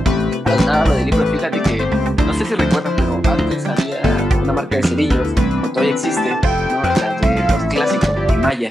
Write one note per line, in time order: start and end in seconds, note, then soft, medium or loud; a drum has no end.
0.00 2.14 C3 medium
0.05 0.28 A1 loud
0.05 2.16 A3 medium
0.05 0.14 A3 medium
0.05 0.35 A3 medium
0.05 2.16 B3 medium
0.05 0.36 C4 medium
0.05 2.16 G4 medium
0.05 0.36 G4 medium
0.05 0.36 B4 loud
0.05 kick loud
0.05 closed hi-hat medium
0.20 closed hi-hat soft
0.32 muted clean electric guitar stroke soft
0.32 closed hi-hat medium
0.46 0.57 A2 medium
0.46 0.66 A3 medium
0.46 0.54 C4 medium
0.46 0.66 C4 medium
0.46 0.66 G4 medium
0.46 0.66 B4 loud
0.46 closed hi-hat medium
0.59 0.81 A1 medium
0.59 snare loud
0.59 clap loud
0.72 1.02 A3 medium
0.72 1.02 C4 medium
0.72 1.02 G4 medium
0.72 1.02 D5 loud
0.72 closed hi-hat medium
0.85 1.07 C2 medium
0.85 0.94 C4 medium
0.85 kick medium
0.85 open hi-hat medium
1.00 closed hi-hat medium
1.11 1.34 A1 medium
1.11 1.41 A3 medium
1.11 1.20 A3 medium
1.11 1.42 C4 medium
1.11 1.42 G4 medium
1.11 1.42 B4 loud
1.11 kick loud
1.11 closed hi-hat loud
1.26 closed hi-hat soft
1.38 muted clean electric guitar stroke soft
1.38 closed hi-hat medium
1.52 1.60 G3 medium
1.52 1.72 A3 loud
1.52 1.72 C4 medium
1.52 1.72 G4 medium
1.52 1.72 D5 loud
1.52 closed hi-hat soft
1.65 1.87 G1 medium
1.65 muted clean electric guitar stroke soft
1.65 snare loud
1.65 clap medium
1.79 2.08 A3 medium
1.79 2.09 C4 medium
1.79 2.09 G4 medium
1.79 2.09 C5 medium
1.79 closed hi-hat medium
1.92 2.14 C#2 loud
1.92 2.00 A3 medium
1.92 open hi-hat medium
2.06 2.13 C4 medium
2.06 closed hi-hat medium
2.18 2.40 D2 loud
2.18 4.02 D3 medium
2.18 2.48 F3 medium
2.18 5.34 F3 medium
2.18 4.02 C4 medium
2.18 2.26 D4 medium
2.18 2.48 D4 medium
2.18 4.02 E4 medium
2.18 2.48 E4 medium
2.18 2.48 C5 loud
2.18 kick loud
2.18 closed hi-hat medium
2.33 closed hi-hat soft
2.45 muted clean electric guitar stroke soft
2.45 closed hi-hat medium
2.58 2.69 D2 medium
2.58 2.78 F3 medium
2.58 2.66 C4 medium
2.58 2.78 D4 medium
2.58 2.78 E4 medium
2.58 2.78 C5 loud
2.58 closed hi-hat medium
2.72 snare loud
2.72 clap medium
2.85 3.14 F3 medium
2.85 3.15 D4 medium
2.85 3.15 E4 medium
2.85 3.15 C5 medium
2.85 closed hi-hat medium
2.98 3.20 F2 loud
2.98 3.06 C4 medium
2.98 kick loud
2.98 open hi-hat medium
3.12 closed hi-hat soft
3.24 3.54 F3 medium
3.24 3.33 A3 medium
3.24 3.54 D4 medium
3.24 3.54 E4 medium
3.24 3.51 C5 loud
3.24 kick loud
3.24 closed hi-hat medium
3.38 3.49 D2 loud
3.38 closed hi-hat soft
3.51 3.73 D3 medium
3.51 muted clean electric guitar stroke soft
3.51 closed hi-hat medium
3.65 3.72 G3 medium
3.65 3.77 D5 medium
3.65 3.77 G5 medium
3.65 closed hi-hat medium
3.78 3.91 E5 medium
3.78 3.91 A5 medium
3.78 muted clean electric guitar stroke soft
3.78 snare loud
3.78 clap medium
3.91 4.17 C5 medium
3.91 4.17 F5 medium
3.91 closed hi-hat medium
4.03 4.26 G1 medium
4.03 4.57 G3 medium
4.03 4.12 A3 medium
4.03 5.36 A3 medium
4.03 4.57 B3 medium
4.03 6.41 B3 medium
4.03 4.57 F4 medium
4.03 5.36 G4 medium
4.03 4.57 A4 loud
4.03 kick medium
4.03 open hi-hat medium
4.18 4.26 B3 medium
4.18 closed hi-hat medium
4.31 4.53 G1 loud
4.31 4.39 G4 medium
4.31 kick loud
4.31 closed hi-hat medium
4.45 closed hi-hat soft
4.57 muted clean electric guitar stroke soft
4.57 closed hi-hat medium
4.71 4.82 G2 loud
4.71 4.79 B3 medium
4.71 closed hi-hat medium
4.84 5.06 F2 medium
4.84 4.98 B4 soft
4.84 4.97 F5 medium
4.84 snare loud
4.84 clap medium
4.98 5.10 A4 medium
4.98 5.10 D5 medium
4.98 closed hi-hat medium
5.10 5.32 D2 loud
5.10 5.19 B3 medium
5.10 5.24 F4 medium
5.10 5.24 B4 medium
5.10 kick medium
5.10 closed hi-hat medium
5.24 5.50 E4 medium
5.24 5.50 A4 medium
5.24 closed hi-hat soft
5.37 5.59 C2 loud
5.37 6.42 D3 medium
5.37 5.66 E3 loud
5.37 5.45 A3 medium
5.37 5.67 C4 medium
5.37 6.42 C4 medium
5.37 5.67 D4 medium
5.37 6.42 E4 medium
5.37 5.67 B4 loud
5.37 kick loud
5.37 closed hi-hat medium
5.51 closed hi-hat soft
5.64 muted clean electric guitar stroke soft
5.64 closed hi-hat medium
5.77 5.96 E3 medium
5.77 5.85 G3 medium
5.77 5.97 C4 medium
5.77 5.97 D4 medium
5.77 5.97 B4 loud
5.77 closed hi-hat medium
5.90 muted clean electric guitar stroke soft
6.03 6.33 E3 medium
6.03 6.33 C4 medium
6.03 6.33 D4 medium
6.03 6.33 G4 medium
6.17 6.25 A3 medium
6.17 6.41 A5 loud
6.31 6.38 B3 medium
6.42 6.65 F1 loud
6.42 8.51 C3 medium
6.42 6.72 F3 medium
6.42 8.51 F3 medium
6.42 8.51 A3 medium
6.42 6.72 C4 medium
6.42 8.51 C4 medium
6.42 6.73 E4 medium
6.42 6.52 F4 medium
6.42 6.73 A4 medium
6.42 7.19 G5 loud
6.42 kick loud
6.42 crash loud
6.58 closed hi-hat soft
6.70 muted clean electric guitar stroke soft
6.70 closed hi-hat medium
6.83 6.94 F2 loud
6.83 7.22 F3 medium
6.83 7.22 C4 medium
6.83 6.91 C4 medium
6.83 7.22 E4 medium
6.83 6.90 B4 medium
6.83 closed hi-hat medium
6.90 7.25 C5 medium
6.96 snare loud
6.96 clap medium
7.10 closed hi-hat soft
7.22 7.45 C2 medium
7.22 7.31 C4 medium
7.22 7.58 F5 loud
7.22 kick loud
7.22 closed hi-hat medium
7.36 7.66 F3 medium
7.36 7.66 C4 medium
7.36 7.66 E4 medium
7.36 7.66 A4 medium
7.36 closed hi-hat medium
7.49 7.71 A1 medium
7.49 7.58 A3 medium
7.49 kick loud
7.49 closed hi-hat loud
7.58 7.72 E5 loud
7.75 8.05 F3 medium
7.75 8.05 C4 medium
7.75 8.05 E4 medium
7.75 8.05 B4 medium
7.75 8.30 D5 loud
7.75 muted clean electric guitar stroke soft
7.75 closed hi-hat medium
7.90 7.97 G3 medium
7.90 closed hi-hat medium
8.02 8.29 G1 medium
8.02 muted clean electric guitar stroke soft
8.02 snare loud
8.02 clap medium
8.16 8.45 F3 medium
8.16 8.46 C4 medium
8.16 8.46 E4 medium
8.16 8.46 G4 medium
8.29 8.51 E1 medium
8.29 8.37 A3 medium
8.29 8.51 E5 loud
8.29 kick medium
8.29 closed hi-hat medium
8.43 8.50 C4 medium
8.43 closed hi-hat medium